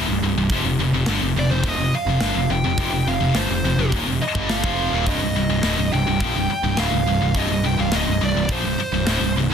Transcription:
0.08 picked electric bass C1, distorted electric guitar C2 G2
0.21 picked electric bass C1, distorted electric guitar C2 G2
0.36 picked electric bass C1, distorted electric guitar C2 G2
0.49 picked electric bass F1, distorted electric guitar F2 C3, kick, open hi-hat
0.64 picked electric bass F1, distorted electric guitar F2 C3
0.78 picked electric bass F1, distorted electric guitar F2 C3
0.93 picked electric bass F1, distorted electric guitar F2 C3
1.06 picked electric bass G1, distorted electric guitar G2 D3, snare, open hi-hat
1.21 picked electric bass F1, distorted electric guitar F2 C3
1.34 picked electric bass F1, distorted electric guitar F2 C3
1.39 lead electric guitar D5
1.50 picked electric bass F1, distorted electric guitar F2 C3, lead electric guitar C5
1.63 picked electric bass D#1, distorted electric guitar D#2 A#2, kick, open hi-hat
1.68 lead electric guitar D#5
1.78 picked electric bass F1, distorted electric guitar F2 C3
1.92 lead electric guitar F5, muted picked electric bass stroke, muted distorted electric guitar stroke
2.06 picked electric bass F1, distorted electric guitar F2 C3
2.20 picked electric bass G1, distorted electric guitar G2 D3, snare, open hi-hat
2.35 picked electric bass F1, distorted electric guitar F2 C3
2.48 picked electric bass F1, distorted electric guitar F2 C3, lead electric guitar G5
2.63 picked electric bass F1, distorted electric guitar F2 C3
2.78 picked electric bass F1, distorted electric guitar F2 C3, kick, open hi-hat
2.91 picked electric bass F1, distorted electric guitar F2 C3
3.06 picked electric bass F1, distorted electric guitar F2 C3, lead electric guitar F5
3.20 picked electric bass F1, distorted electric guitar F2 C3
3.35 picked electric bass G1, distorted electric guitar G2 D3, lead electric guitar C5, snare, open hi-hat
3.49 picked electric bass F1, distorted electric guitar F2 C3
3.63 picked electric bass F1, distorted electric guitar F2 C3
3.77 picked electric bass F1, distorted electric guitar F2 C3
3.92 picked electric bass D#1, distorted electric guitar D#2 A#2, kick, open hi-hat
4.06 picked electric bass F1, distorted electric guitar F2 C3
4.21 lead electric guitar D#5, muted picked electric bass stroke, muted distorted electric guitar stroke
4.35 picked electric bass G1, distorted electric guitar G2 D3 G3, kick
4.49 lead electric guitar F5, snare, open hi-hat
4.64 picked electric bass F1, distorted electric guitar F2 C3 F3, kick
4.92 picked electric bass D#1, distorted electric guitar D#2 A#2
5.06 picked electric bass C1, distorted electric guitar C2 G2, lead electric guitar D#5, kick, open hi-hat
5.20 picked electric bass C1, distorted electric guitar C2 G2
5.34 picked electric bass C1, distorted electric guitar C2 G2
5.48 picked electric bass C1, distorted electric guitar C2 G2
5.63 picked electric bass D1, distorted electric guitar D2 A2, snare, open hi-hat
5.77 picked electric bass C1, distorted electric guitar C2 G2
5.92 picked electric bass C1, distorted electric guitar C2 G2, lead electric guitar G5
6.07 picked electric bass C1, distorted electric guitar C2 G2
6.20 picked electric bass A#1, distorted electric guitar A#2 F3, kick, open hi-hat
6.35 picked electric bass C1, distorted electric guitar C2 G2
6.50 muted distorted electric guitar stroke, muted picked electric bass stroke
6.63 picked electric bass C1, distorted electric guitar C2 G2
6.77 picked electric bass D1, distorted electric guitar D2 A2, lead electric guitar F5, snare, open hi-hat
6.92 picked electric bass C1, distorted electric guitar C2 G2
7.06 picked electric bass C1, distorted electric guitar C2 G2
7.20 picked electric bass C1, distorted electric guitar C2 G2
7.35 picked electric bass C1, distorted electric guitar C2 G2, lead electric guitar D#5, kick, open hi-hat
7.49 picked electric bass C1, distorted electric guitar C2 G2
7.63 picked electric bass C1, distorted electric guitar C2 G2, lead electric guitar G5
7.78 picked electric bass C1, distorted electric guitar C2 G2, lead electric guitar F5
7.92 picked electric bass D1, distorted electric guitar D2 A2, snare, open hi-hat
7.96 lead electric guitar D#5
8.07 picked electric bass C1, distorted electric guitar C2 G2
8.21 picked electric bass C1, distorted electric guitar C2 G2, lead electric guitar D5
8.35 picked electric bass C1, distorted electric guitar C2 G2
8.48 picked electric bass A#1, distorted electric guitar A#2 F3, lead electric guitar C5, kick, open hi-hat
8.64 picked electric bass C1, distorted electric guitar C2 G2
8.78 muted distorted electric guitar stroke, muted picked electric bass stroke
8.92 picked electric bass C1, distorted electric guitar C2 G2
9.06 picked electric bass D1, distorted electric guitar D2 A2, snare, open hi-hat
9.21 picked electric bass C1, distorted electric guitar C2 G2
9.35 picked electric bass C1, distorted electric guitar C2 G2
9.50 distorted electric guitar C2 G2

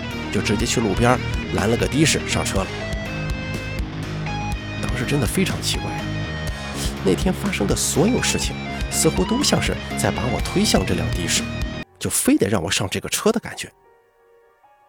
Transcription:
0.00 distorted electric guitar D#2 A#2, lead electric guitar B4
0.11 picked electric bass D#1, distorted electric guitar D#2 A#2, lead electric guitar A#4, china
0.23 lead electric guitar D#4
0.33 picked electric bass D#1, distorted electric guitar D#2 A#2, lead electric guitar G4
0.46 distorted electric guitar D#2 A#2, lead electric guitar A#4
0.59 picked electric bass D#1, distorted electric guitar D#2 A#2, lead electric guitar G4, kick, china
0.73 lead electric guitar G#4
0.83 picked electric bass D#1, distorted electric guitar D#2 A#2, lead electric guitar A#4
0.95 distorted electric guitar A#2, lead electric guitar B4, kick
0.99 distorted electric guitar D#2
1.09 picked electric bass D#1, distorted electric guitar D#2 A#2, lead electric guitar A#4, china
1.16 lead electric guitar G#4
1.21 lead electric guitar A#4
1.31 picked electric bass D#1, lead electric guitar B4, kick
1.36 distorted electric guitar D#2 A#2
1.44 distorted electric guitar D#2 A#2, lead electric guitar G#4
1.57 picked electric bass D#1, distorted electric guitar D#2 A#2, lead electric guitar G4, snare, china
1.70 lead electric guitar G#4
1.80 picked electric bass D#1, lead electric guitar A#4, kick
1.84 distorted electric guitar D#2 A#2
1.92 distorted electric guitar D#2 A#2, lead electric guitar C#5
2.06 picked electric bass D#1, distorted electric guitar D#2 A#2, lead electric guitar D#5, china
2.20 lead electric guitar G4
2.31 picked electric bass D#1, distorted electric guitar D#2 A#2, lead electric guitar A#4
2.43 distorted electric guitar D#2 A#2, lead electric guitar D#5
2.56 picked electric bass G#1, distorted electric guitar G#2 D#3 G#3, lead electric guitar C5, kick, crash, china
2.68 lead electric guitar G#4
2.81 picked electric bass G#1, distorted electric guitar G#2 D#3, lead electric guitar E5
2.93 distorted electric guitar G#2 D#3, kick
3.05 picked electric bass G#1, distorted electric guitar G#2 D#3, lead electric guitar C5, china
3.30 picked electric bass G#1, distorted electric guitar G#2 D#3, kick
3.43 distorted electric guitar G#2 D#3
3.54 picked electric bass G#1, distorted electric guitar G#2 D#3, snare, china
3.78 picked electric bass G#1, distorted electric guitar G#2 D#3, kick
3.93 distorted electric guitar G#2 D#3
4.02 picked electric bass G#1, distorted electric guitar G#2 D#3, china
4.27 picked electric bass G#1, distorted electric guitar G#2 D#3, lead electric guitar G#5
4.41 distorted electric guitar G#2 D#3
4.52 picked electric bass G#1, distorted electric guitar G#2 D#3, lead electric guitar D#5, kick, china
4.76 picked electric bass G#1, distorted electric guitar G#2 D#3
4.89 distorted electric guitar G#2 D#3, kick
5.00 picked electric bass G#1, distorted electric guitar G#2, china
5.04 distorted electric guitar D#3
5.26 picked electric bass G#1, distorted electric guitar G#2 D#3, kick
5.39 distorted electric guitar G#2 D#3
5.49 picked electric bass G#1, distorted electric guitar G#2 D#3, snare, china
5.74 picked electric bass G#1, distorted electric guitar G#2 D#3, lead electric guitar G#5, kick
5.88 distorted electric guitar G#2 D#3
5.98 picked electric bass G#1, distorted electric guitar G#2 D#3, lead electric guitar D#5, china
6.24 picked electric bass D#2, distorted electric guitar G#2 D#3
6.37 distorted electric guitar G#2 D#3
6.47 picked electric bass C#2, distorted electric guitar C#3 G#3 C#4, kick, crash, china
6.73 picked electric bass C#2, distorted electric guitar C#3 G#3
6.85 distorted electric guitar C#3 G#3, kick
6.96 picked electric bass C#2, distorted electric guitar C#3 G#3, china
7.22 picked electric bass C#2, distorted electric guitar C#3 G#3, kick
7.35 distorted electric guitar C#3 G#3
7.45 picked electric bass C#2, distorted electric guitar C#3 G#3, snare, china
7.71 picked electric bass C#2, distorted electric guitar C#3 G#3, kick
7.83 distorted electric guitar C#3 G#3
7.95 picked electric bass C#2, distorted electric guitar C#3 G#3, china
8.08 lead electric guitar G5
8.18 picked electric bass C#2, distorted electric guitar C#3 G#3, lead electric guitar G#5
8.29 distorted electric guitar C#3 G#3, lead electric guitar A5
8.42 picked electric bass C#2, distorted electric guitar C#3 G#3, lead electric guitar G#5, kick, china
8.53 lead electric guitar G5
8.66 picked electric bass C#2, lead electric guitar F5
8.70 distorted electric guitar C#3 G#3
8.78 distorted electric guitar C#3 G#3, lead electric guitar D#5, kick
8.92 picked electric bass C#2, distorted electric guitar C#3 G#3, lead electric guitar F5, china
9.04 lead electric guitar G5
9.16 picked electric bass C#2, distorted electric guitar C#3 G#3, lead electric guitar A#5, kick
9.26 distorted electric guitar C#3 G#3, lead electric guitar B5
9.40 picked electric bass C#2, distorted electric guitar C#3 G#3, lead electric guitar C#6, snare, china
9.48 lead electric guitar G#5
9.56 lead electric guitar F5
9.64 picked electric bass C#2, distorted electric guitar C#3 G#3, lead electric guitar C#5, kick
9.77 distorted electric guitar C#3 G#3, lead electric guitar D#5
9.90 picked electric bass C#2, distorted electric guitar C#3 G#3, lead electric guitar F5, china
10.03 lead electric guitar G#4
10.15 picked electric bass C#2, distorted electric guitar C#3 G#3, lead electric guitar C#5
10.28 distorted electric guitar C#3 G#3, lead electric guitar F5
10.39 picked electric bass D#1, distorted electric guitar D#2 A#2 D#3, lead electric guitar G5, kick, china, crash
10.63 picked electric bass D#1, distorted electric guitar D#2 A#2
10.75 distorted electric guitar D#2 A#2, lead electric guitar E5, kick
10.87 picked electric bass D#1, distorted electric guitar D#2 A#2, lead electric guitar D#5, china
11.12 picked electric bass D#1, distorted electric guitar D#2 A#2, kick
11.25 distorted electric guitar D#2 A#2
11.36 picked electric bass D#1, distorted electric guitar D#2 A#2, snare, china
11.61 picked electric bass D#1, distorted electric guitar D#2 A#2, kick
11.74 distorted electric guitar D#2 A#2

